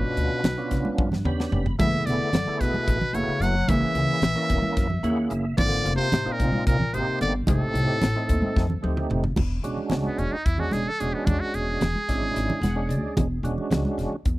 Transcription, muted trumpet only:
0.00 0.94 B4 medium
1.79 2.07 E5 medium
2.06 2.62 D5 medium
2.60 3.16 B4 medium
3.14 3.43 C#5 medium
3.42 3.70 F#5 loud
3.69 5.31 E5 loud
5.58 5.92 D5 loud
5.96 6.33 C5 loud
6.32 6.66 A#4 medium
6.67 6.95 A#4 medium
6.94 7.21 C5 medium
7.21 7.33 D5 medium
7.48 8.80 A4 medium
10.06 10.20 B3 medium
10.19 10.34 C#4 medium
10.33 10.47 D#4 medium
10.45 10.61 E4 medium
10.60 10.74 F#4 medium
10.73 10.90 G#4 medium
10.88 11.01 A4 medium
11.00 11.15 G#4 medium
11.14 11.27 B3 medium
11.25 11.42 D4 medium
11.40 11.56 F#4 medium
11.55 13.17 G#4 medium

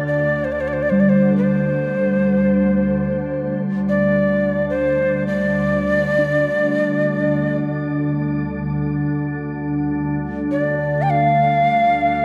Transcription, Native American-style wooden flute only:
0.07 0.46 D5 medium
0.44 0.53 C5 medium
0.52 0.62 D5 medium
0.60 0.69 C5 medium
0.68 0.74 D5 medium
0.73 0.84 C5 medium
0.82 0.91 D5 medium
0.90 1.01 C5 medium
1.00 1.10 D5 medium
1.09 1.36 C5 medium
1.37 3.58 C5 medium
3.89 4.66 D5 medium
4.70 5.26 C5 medium
5.27 7.55 D5 medium
10.51 11.03 D5 medium
11.02 11.11 G5 medium
11.10 12.24 F5 medium

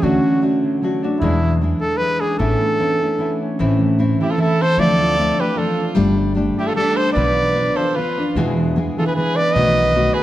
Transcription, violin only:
4.21 4.32 E4 medium
4.30 4.40 F4 medium
4.41 4.63 E4 medium
4.62 4.81 A4 medium
4.81 5.42 A4 medium
5.40 5.61 G4 medium
5.59 5.89 F4 medium
6.59 6.70 E4 medium
6.68 6.77 F4 medium
6.78 6.98 D4 medium
6.96 7.14 A4 medium
7.15 7.77 B4 medium
7.76 7.97 A4 medium
7.95 8.27 F4 medium
8.99 9.07 F4 medium
9.07 9.15 G#4 medium
9.16 9.37 G#4 medium
9.36 9.53 B4 medium
9.53 10.16 B4 medium
10.14 10.23 G#4 medium

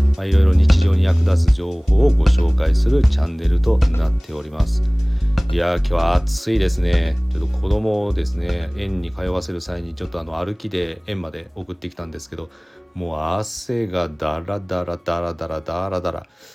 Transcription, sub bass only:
0.00 0.13 C#2 medium
0.32 0.52 D2 loud
0.55 0.69 D2 loud
0.70 1.44 E2 loud
1.88 2.23 A1 loud
2.27 2.62 B1 medium
2.66 3.01 A1 medium
3.04 3.24 C#2 medium
3.44 3.64 A1 medium
3.66 3.81 B1 medium
3.82 4.18 A1 loud
4.60 5.17 A1 loud
5.21 5.36 G#1 medium
5.38 5.59 A1 medium
5.76 6.12 F#1 medium
6.15 6.36 G#1 loud
6.55 6.75 A1 medium
6.77 6.92 A1 medium
6.93 7.67 B1 loud
8.09 8.45 B1 loud
8.49 8.85 C#2 loud
8.88 9.23 B1 medium
9.27 9.48 D2 medium
9.66 9.87 B1 medium
9.89 10.04 C#2 medium
10.05 10.41 B1 medium
10.83 11.40 E2 loud
11.45 11.60 D2 loud
11.61 11.81 E2 loud
12.00 12.35 B1 loud
12.38 12.59 C#2 medium
12.77 12.98 D2 medium
13.00 13.15 D2 medium
13.17 13.90 E2 medium

